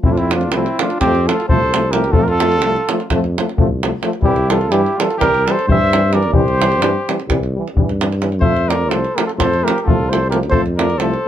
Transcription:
0.04 F2 F3 A3 C4 E4, davul low
0.11 D4 F4
0.17 C4 E4, davul high
0.31 F3 A3 D4 F4, davul high
0.41 davul high
0.52 C2 F3 A3 C4 E4, davul high
0.66 davul high
0.79 F3 A3 D4 F4, davul high
0.90 davul high
1.00 F2 F3 A3 C4 G4, davul high, davul low
1.15 davul high
1.27 F3 A3 F4 A4, davul high
1.40 davul high
1.48 C2 F3 A3 A4 C5, davul low
1.73 F3 A3, davul high
1.91 F3 A3 G4 A#4, davul high
2.04 davul high
2.11 F2 F3 A3 F4 A4, davul low
2.20 G4 A#4
2.26 F4 A4, davul high
2.40 F3 A3, davul high
2.52 davul high
2.61 C2 F3 A3, davul high
2.76 davul high
2.89 F3 A3, davul high
3.00 davul high
3.10 F2 F3 A3, davul high, davul low
3.24 davul high
3.36 F3 A3, davul high
3.49 davul high
3.58 C2 F3 A3, davul low
3.83 F3 A3, davul high
4.03 F3 A3, davul high
4.13 davul high
4.22 C2 E3 G3 E4 G4, davul low
4.36 davul high
4.49 E3 G3 F4 A4, davul high
4.61 davul high
4.69 G2 E3 G3 E4 G4, davul high
4.86 davul high
4.96 G3 F4
5.00 E3 A4, davul high
5.11 davul high
5.17 C2 E3 G3 G4 A#4, davul high, davul low
5.34 davul high
5.46 E3 G3 A4, davul high
5.51 C5
5.59 davul high
5.68 G2 E3 G3 C5 E5, davul low
5.93 E3 G3, davul high
6.11 E3 G3 A#4 D5, davul high
6.23 davul high
6.31 C2 E3 G3 G4, davul low
6.36 C5
6.48 davul high
6.59 E3 G3, davul high
6.72 davul high
6.80 G2 E3 G3, davul high
7.08 E3 G3, davul high
7.20 davul high
7.27 C2 E3 G3, davul high, davul low
7.43 davul high
7.55 E3 G3
7.68 davul high
7.75 G2 G3, davul low
7.80 E3
7.89 davul high
8.01 E3 G3, davul high
8.12 davul high
8.20 E3 G3, davul high
8.32 davul high
8.40 F2 F3 A3 C5 E5, davul low
8.57 davul high
8.67 F3 A3 A#4 D5, davul high
8.87 C2 F3 A3 A4 C5
8.91 davul high
9.04 davul high
9.15 F3 A3 G4 A#4, davul high
9.26 F4 A4, davul high
9.36 F2 F3 A3 A4 C5
9.40 davul high, davul low
9.54 davul high
9.63 F3 A3 G4 A#4
9.68 davul high
9.78 G4 A#4, davul high
9.84 C2 A3 F4 A4, davul low
9.89 F3
10.09 F3 A3 A4 C5, davul high
10.29 F3 A3 G4 A#4, davul high
10.43 davul high
10.49 F2 F3 A3 A4 C5, davul low
10.66 davul high
10.77 F3 A3 A#4 D5, davul high
10.90 davul high
10.98 C2 F3 A3 A4 C5, davul high
11.14 davul high

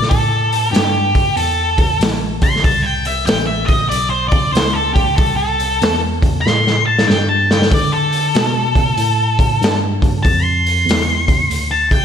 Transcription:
0.02 snare
0.09 A2 A4, kick, open hi-hat
0.52 open hi-hat
0.71 G2 G4, open hi-hat
0.76 snare
1.15 kick, open hi-hat
1.37 E2 A4, open hi-hat
1.78 kick, open hi-hat
2.00 A1, snare, open hi-hat
2.42 C6, kick, open hi-hat
2.56 snare
2.64 C2 A5, kick, open hi-hat
2.82 G5
3.05 E5, open hi-hat
3.26 A1 G5, snare, open hi-hat
3.47 E5
3.66 D#5, kick, open hi-hat
3.89 B1 D5, open hi-hat
4.10 C5
4.28 D5, kick, open hi-hat
4.53 C#2 C5, open hi-hat
4.57 snare
4.73 A4
4.94 G4, kick, open hi-hat
5.17 C2 A4, kick, open hi-hat
5.36 A4
5.60 open hi-hat
5.82 E2, snare, open hi-hat
6.22 kick, open hi-hat
6.41 C6
6.46 A2, snare
6.67 snare
6.86 A5
6.99 snare
7.07 G2 G5, snare
7.29 A5
7.51 G5, snare
7.62 snare
7.71 D3 D5, kick, open hi-hat
7.92 A4
8.12 open hi-hat
8.35 B2, snare, open hi-hat
8.75 kick, open hi-hat
8.97 A2, open hi-hat
9.39 kick, open hi-hat
9.61 G2, snare, open hi-hat
10.02 kick, open hi-hat
10.23 F2 A5, kick, open hi-hat
10.43 C6
10.66 open hi-hat
10.86 E2, open hi-hat
10.91 snare
11.28 kick, open hi-hat
11.49 D2, open hi-hat
11.71 A5
11.91 G5, kick, open hi-hat

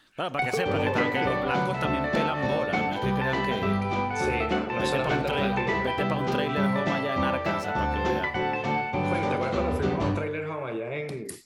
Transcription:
0.39 F#5
0.57 G5
0.65 G1 D3 F#3 B3 D4 G4, brush sweep, kick
0.85 C5 A5
0.95 D3 F#3 B3 D4 G4 D5 B5, snare, hi-hat pedal
1.13 A4 F#5, snare
1.24 B1 D3 F#3 B3 D4 F#4 G4 D5, brush sweep, kick
1.45 B4 F#5
1.53 C2 D3 F#3 B3 D4 G4, snare, hi-hat pedal
1.73 A4 E5, snare
1.83 D2 D3 A3 C4 F#4 A4, brush sweep, kick
2.04 F#4 D5
2.13 D3 A3 C4 F#4 A4 E5, snare, hi-hat pedal
2.34 F#4 D5
2.42 A1 D3 A3 C4 F#4 A4, brush sweep, kick
2.73 D3 A3 C4 F#4 A4 F#5, snare, hi-hat pedal
2.91 B4 G5, snare
3.02 C2 C3 G3 B3 E4 G4, brush sweep, kick
3.21 C5 A5
3.32 C3 G3 B3 E4 G4 E5 B5, snare, hi-hat pedal
3.51 B4 G5, snare
3.61 G1 C3 G3 B3 E4 G4 E5, brush sweep, kick
3.80 B4 G5
3.90 C3 G3 B3 E4 G4, snare, hi-hat pedal
4.10 A4 F#5
4.19 D2 D3 A3 C4 F#4 A4, brush sweep, kick
4.39 G4 E5
4.49 D3 A3 C4 F#4 A4 F#5, snare, hi-hat pedal
4.68 C5 A5
4.79 A1 D3 A3 C4 F#4 A4, brush sweep, kick
5.08 B1 D3 A3 C4 F#4 A4 F#5, snare, hi-hat pedal
5.27 B4 G5, snare
5.37 C2 C3 G3 B3 E4 G4, brush sweep, kick
5.57 C5 A5
5.67 D2 C3 G3 B3 E4 G4 E5 B5, snare, hi-hat pedal
5.87 B4 G5
5.97 C2 C3 G3 B3 E4 G4 E5, brush sweep, kick
6.16 B4 G5
6.27 B1 C3 G3 B3 E4 G4, snare, hi-hat pedal
6.46 G4 E5
6.56 A1 E3 G3 C4 E4 A4, brush sweep, kick
6.76 F#4 D5
6.86 E3 G3 C4 E4 G4 A4 E5, snare, hi-hat pedal
7.06 G4 D5
7.16 E2 E3 G3 C4 E4 A4, brush sweep, kick
7.45 E3 G3 C4 E4 G4 A4 E5, snare, hi-hat pedal
7.64 A4 F#5, snare
7.75 D2 D3 A3 C4 F#4 A4, brush sweep, kick
7.94 C5 A5
8.04 D3 A3 C4 F#4 A4, snare, hi-hat pedal
8.23 D5 B5
8.34 A1 D3 A3 C4 F#4 A4 F#5, brush sweep, kick
8.53 C5 A5
8.64 D3 A3 C4 F#4 A4 F#5, snare, hi-hat pedal
8.93 G1 D3 F#3 B3 D4 G4 B4 G5, brush sweep, kick
9.03 snare
9.13 snare
9.23 D3 F#3 B3 D4 G4, hi-hat pedal
9.41 snare
9.52 D2 D3 F#3 B3 D4 G4, snare
9.71 floor tom
9.82 D3 F#3 B3 D4 G4, snare, hi-hat pedal
10.00 G1 G2 D3 F#3 B3 D4 G4, kick, snare, crash

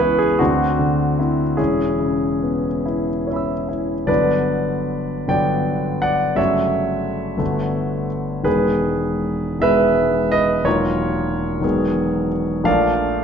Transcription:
Already playing: C#2 E3 G#4 C#5
0.00 B3 E4 B4
0.18 G#4
0.39 D2 C4 D4 F#4
0.79 D3
1.19 C4 E4
1.57 E1 C#4 E4 G#4
2.00 C#3
2.43 B3
2.86 E4
3.27 C#4 C#5 E5
3.33 B5 E6
3.69 E4
4.06 G1 D3 F#3 B3 D4 B4 D5
5.28 G1 D3 F#3 B3 D4 D5 G5
6.02 D5 F#5
6.35 G1 C#3 F#3 A3 F#4 C#5 E5
7.37 G1 D3 A3 B3 F#4
8.43 E1 D#3 G#3 B3 G#4 B4
9.59 E1 D#3 G#3 B3 G#4 B4 E5
10.32 B4 D#5
10.64 E1 D#3 F#3 A#3 F4 A#4 C#5
11.61 E1 D#3 F#3 B3 G#4
12.64 A#1 F3 A3 D4 A#4 D5 F5

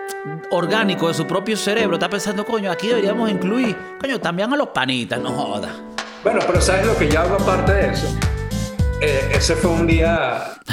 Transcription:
Already playing: G4
0.38 G4
0.66 G3 B3 D4 F#4 B4
0.80 G3 B3 D4 F#4 E5
0.94 F#4
1.51 F#4
1.78 G3 B3 D4 F#4 B4
1.93 G4
2.06 A4
2.63 B4
2.90 F#3 C4 D4 E4 A4
3.04 F#3 C4 D4 E4 F#4 A4
3.18 F#3 C4 D4 E4 A4
3.33 F#3 C4 D4 E4 A4
3.48 F#4
5.15 A3 B3 D4 F#4 B4
5.28 A3 B3 D4 F#4 E5
5.99 clap
6.27 A3 B3 D4 F#4 B4
6.41 clap
6.54 A1 A3 C4 D4 G4 B4 D5, kick, closed hi-hat, crash, tambourine
6.69 closed hi-hat, tambourine
6.83 C5, open hi-hat, tambourine
6.97 A1, closed hi-hat, tambourine
7.10 A4, kick, clap, closed hi-hat, tambourine
7.25 clap, closed hi-hat, tambourine
7.38 A1 A3 C4 D4 G4 B4, open hi-hat, tambourine, high conga
7.53 A3 C4 D4 G4 A4, closed hi-hat, tambourine
7.67 A3 C4 D4 G4 B4, kick, closed hi-hat, tambourine
7.80 A1 A3 C4 D4 G4 B4, closed hi-hat, tambourine, high conga
7.95 open hi-hat, tambourine, low conga
8.09 closed hi-hat, tambourine, low conga
8.22 G1 A4, kick, clap, closed hi-hat, tambourine
8.37 closed hi-hat, tambourine
8.50 A1 C5, open hi-hat, tambourine, high conga
8.66 closed hi-hat, tambourine
8.77 G1 B4, kick, closed hi-hat, tambourine
8.93 closed hi-hat, tambourine
9.07 open hi-hat, tambourine
9.20 G1, closed hi-hat, tambourine
9.34 kick, clap, closed hi-hat, tambourine
9.50 closed hi-hat, tambourine
9.63 G1 G3 B3 D4 F#4 B4, open hi-hat, tambourine, high conga
9.76 G3 B3 D4 F#4 E5, closed hi-hat, tambourine
9.91 kick, closed hi-hat, tambourine
10.05 G1, closed hi-hat, tambourine, high conga

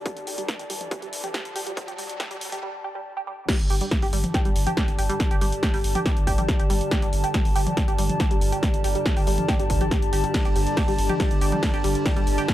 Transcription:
Already playing: G2 D3 G4 D5 A5, riser
0.06 G3, kick, closed hi-hat
0.17 closed hi-hat
0.27 G4, open hi-hat
0.38 G3, closed hi-hat
0.48 kick, snare, closed hi-hat
0.59 G4, closed hi-hat
0.70 G3, open hi-hat
0.81 closed hi-hat, mid tom
0.91 G4, kick, closed hi-hat
1.02 G3, closed hi-hat
1.13 open hi-hat
1.24 G4, closed hi-hat, mid tom
1.34 G3, kick, snare, closed hi-hat
1.45 closed hi-hat
1.56 G4, open hi-hat
1.67 G3, closed hi-hat
1.77 kick, closed hi-hat
1.88 G4, closed hi-hat
1.98 G3, open hi-hat
2.10 closed hi-hat
2.20 G4, kick, snare, closed hi-hat
2.31 G3, closed hi-hat
2.41 open hi-hat
2.52 G4, closed hi-hat, mid tom
2.63 G3
2.84 G4
2.95 G3
3.17 G4
3.27 G3
3.49 G2 D3 G3 G4, kick, snare, closed hi-hat, crash
3.60 G1, closed hi-hat
3.70 G1 G4, open hi-hat
3.76 D5
3.81 G3, closed hi-hat
3.91 A5, kick, snare, closed hi-hat
4.02 G1 G4, open hi-hat
4.13 G1 G3, open hi-hat
4.24 closed hi-hat, mid tom
4.34 G4, kick, snare, closed hi-hat
4.45 G1 G3, closed hi-hat
4.56 G1, open hi-hat
4.67 G4, closed hi-hat, mid tom
4.77 G3, kick, snare, closed hi-hat
4.88 G1, closed hi-hat
4.98 G1 G4, open hi-hat
5.09 G3, closed hi-hat
5.20 kick, snare, closed hi-hat
5.31 G1 G4, closed hi-hat
5.41 G1 G3, open hi-hat
5.52 closed hi-hat
5.63 G4, kick, snare, closed hi-hat
5.74 G1 G3, open hi-hat
5.84 G1, open hi-hat
5.95 G4, closed hi-hat, mid tom
6.06 G3, kick, snare, closed hi-hat
6.17 G1, closed hi-hat
6.27 G1 G4, kick, open hi-hat
6.38 G3, closed hi-hat, mid tom
6.49 kick, snare, closed hi-hat
6.59 G1 G4, closed hi-hat
6.70 G1 G3, open hi-hat
6.81 closed hi-hat
6.91 G4, kick, snare, closed hi-hat
7.02 G1 G3, closed hi-hat
7.13 G1, open hi-hat
7.24 G4, closed hi-hat
7.34 G3, kick, snare, closed hi-hat
7.45 G1, open hi-hat
7.56 G1 G4, open hi-hat
7.67 G3, closed hi-hat, mid tom
7.77 kick, snare, closed hi-hat
7.88 G1 G4, closed hi-hat
7.99 G1 G3, open hi-hat
8.09 closed hi-hat, mid tom
8.20 G4, kick, snare, closed hi-hat
8.31 G1 G3, closed hi-hat
8.41 G1, open hi-hat
8.52 G4, closed hi-hat
8.63 G3, kick, snare, closed hi-hat
8.74 G1, closed hi-hat
8.84 G1 G4, open hi-hat
8.95 G3, closed hi-hat
9.06 kick, snare, closed hi-hat
9.17 G1 G4, open hi-hat
9.27 G1 G3, open hi-hat
9.38 closed hi-hat, mid tom
9.48 G4, kick, snare, closed hi-hat
9.59 G1 G3, closed hi-hat
9.70 G1, kick, open hi-hat
9.81 G4, closed hi-hat, mid tom
9.91 G3, kick, snare, closed hi-hat
10.02 G1, closed hi-hat
10.13 G1 G4, open hi-hat
10.24 G3, closed hi-hat
10.34 kick, snare, closed hi-hat, ride
10.45 G1 G4, closed hi-hat
10.56 G1 G3, open hi-hat
10.67 closed hi-hat
10.77 G4, kick, snare, closed hi-hat, ride
10.88 G1 G3, open hi-hat
10.98 G1, open hi-hat
11.09 G4, closed hi-hat, mid tom
11.20 G3, kick, snare, closed hi-hat, ride
11.31 G1, closed hi-hat
11.41 G1 G4, open hi-hat
11.52 G3, closed hi-hat, mid tom
11.63 kick, snare, closed hi-hat, ride
11.74 G1 G4, closed hi-hat
11.84 G1 G3, open hi-hat
11.95 closed hi-hat
12.06 G4, kick, snare, closed hi-hat, ride
12.16 G1 G3, closed hi-hat
12.27 G1, open hi-hat
12.38 G4, closed hi-hat
12.48 G3, kick, snare, closed hi-hat, ride

